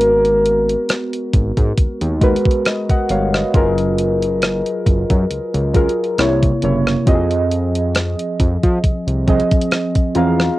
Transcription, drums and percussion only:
0.01 closed hi-hat medium
0.25 closed hi-hat soft
0.46 closed hi-hat medium
0.69 closed hi-hat medium
0.89 cross-stick loud
0.89 closed hi-hat medium
1.13 closed hi-hat medium
1.33 kick medium
1.33 closed hi-hat medium
1.57 kick medium
1.57 closed hi-hat soft
1.78 kick medium
1.78 closed hi-hat medium
2.01 closed hi-hat medium
2.22 kick medium
2.22 closed hi-hat medium
2.36 closed hi-hat medium
2.46 kick loud
2.51 closed hi-hat medium
2.66 cross-stick loud
2.66 closed hi-hat medium
2.90 kick medium
2.90 closed hi-hat medium
3.09 closed hi-hat medium
3.34 cross-stick medium
3.54 kick loud
3.54 closed hi-hat medium
3.78 closed hi-hat soft
3.98 closed hi-hat medium
4.22 closed hi-hat medium
4.42 cross-stick loud
4.42 closed hi-hat medium
4.66 closed hi-hat soft
4.86 kick medium
4.86 closed hi-hat medium
5.10 kick medium
5.10 closed hi-hat soft
5.31 closed hi-hat medium
5.54 closed hi-hat soft
5.74 kick medium
5.74 closed hi-hat medium
5.89 closed hi-hat soft
6.04 closed hi-hat medium
6.18 cross-stick loud
6.18 closed hi-hat medium
6.43 kick medium
6.43 closed hi-hat medium
6.62 closed hi-hat medium
6.87 cross-stick medium
7.07 kick loud
7.07 closed hi-hat medium
7.31 closed hi-hat soft
7.51 closed hi-hat medium
7.75 closed hi-hat medium
7.95 cross-stick loud
7.95 closed hi-hat medium
8.19 closed hi-hat soft
8.39 kick medium
8.39 closed hi-hat medium
8.63 kick medium
8.63 closed hi-hat soft
8.84 kick medium
8.84 closed hi-hat medium
9.08 closed hi-hat medium
9.28 kick medium
9.28 closed hi-hat soft
9.40 closed hi-hat soft
9.51 kick medium
9.51 closed hi-hat medium
9.61 closed hi-hat medium
9.71 cross-stick loud
9.71 closed hi-hat soft
9.95 kick medium
9.95 closed hi-hat medium
10.15 closed hi-hat medium
10.40 cross-stick medium

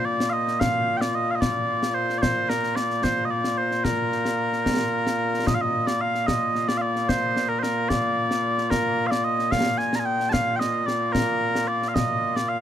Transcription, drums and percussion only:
0.20 snare medium
0.48 snare soft
0.61 concert bass drum medium
0.61 snare loud
1.01 snare medium
1.42 concert bass drum medium
1.42 snare loud
1.83 snare medium
2.10 snare soft
2.23 concert bass drum medium
2.23 snare loud
2.50 snare medium
2.63 snare soft
2.77 snare medium
2.90 snare soft
3.04 concert bass drum medium
3.04 snare loud
3.44 snare medium
3.71 snare soft
3.85 concert bass drum medium
3.85 snare medium
4.12 snare soft
4.25 snare medium
4.53 snare soft
4.66 concert bass drum medium
4.66 snare loud
5.07 snare medium
5.34 snare soft
5.47 concert bass drum medium
5.47 snare loud
5.87 snare medium
6.15 snare soft
6.28 concert bass drum medium
6.28 snare loud
6.55 snare soft
6.69 snare medium
6.96 snare soft
7.09 concert bass drum medium
7.09 snare loud
7.37 snare medium
7.63 snare medium
7.90 concert bass drum medium
7.90 snare loud
8.31 snare medium
8.58 snare soft
8.71 concert bass drum medium
8.71 snare loud
9.12 snare medium
9.39 snare soft
9.52 concert bass drum medium
9.52 snare loud
9.79 snare soft
9.93 snare medium
10.20 snare soft
10.34 concert bass drum medium
10.34 snare loud
10.61 snare medium
10.88 snare medium
11.15 concert bass drum medium
11.15 snare loud
11.55 snare medium
11.82 snare soft
11.96 concert bass drum medium
11.96 snare loud
12.36 snare medium

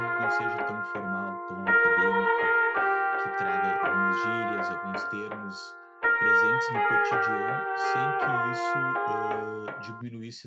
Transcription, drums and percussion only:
0.23 tombak tek medium
0.23 frame drum medium
0.58 frame drum medium
0.58 tombak dum medium
0.95 tombak tek medium
0.95 frame drum medium
1.67 frame drum medium
1.67 tombak dum medium
2.40 tombak tek medium
2.40 frame drum medium
2.76 frame drum medium
2.76 tombak dum medium
3.13 tombak tek medium
3.13 frame drum medium
3.85 frame drum loud
3.85 tombak dum medium
4.24 tombak ka soft
4.58 tombak tek medium
4.58 frame drum medium
4.94 frame drum medium
4.94 tombak dum medium
5.31 tombak tek medium
5.31 frame drum medium
6.03 frame drum medium
6.03 tombak dum medium
6.75 frame drum medium
7.12 frame drum medium
7.12 tombak dum medium
7.48 tombak tek medium
7.48 frame drum medium
8.22 frame drum medium
8.22 tombak dum medium
8.95 tombak tek medium
8.95 frame drum medium
9.31 frame drum medium
9.31 tombak dum medium
9.68 tombak tek medium
9.68 frame drum medium

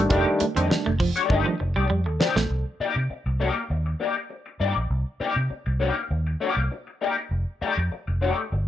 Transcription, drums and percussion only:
0.10 kick loud
0.10 closed hi-hat medium
0.40 closed hi-hat medium
0.57 closed hi-hat soft
0.71 snare loud
1.00 kick medium
1.00 open hi-hat medium
1.17 closed hi-hat medium
1.30 kick loud
2.21 snare loud
2.37 snare medium

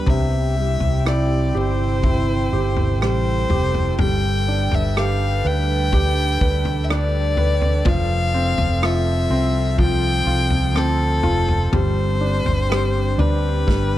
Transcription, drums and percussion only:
0.07 kick medium
0.07 floor tom medium
0.80 floor tom medium
1.07 cross-stick medium
2.03 kick medium
2.03 floor tom medium
2.77 floor tom medium
3.02 cross-stick medium
3.50 floor tom medium
3.74 floor tom soft
3.99 floor tom medium
4.71 floor tom medium
4.97 cross-stick medium
5.93 kick medium
5.93 floor tom medium
6.41 kick medium
6.65 floor tom medium
6.90 cross-stick medium
7.37 floor tom medium
7.62 floor tom medium
7.85 kick loud
7.85 floor tom medium
8.58 floor tom medium
8.83 cross-stick medium
9.78 kick medium
9.78 floor tom medium
10.51 floor tom medium
10.76 cross-stick medium
11.23 floor tom medium
11.48 floor tom soft
11.73 floor tom medium
12.46 floor tom medium
12.72 cross-stick loud
13.19 floor tom medium
13.68 kick medium
13.68 snare medium

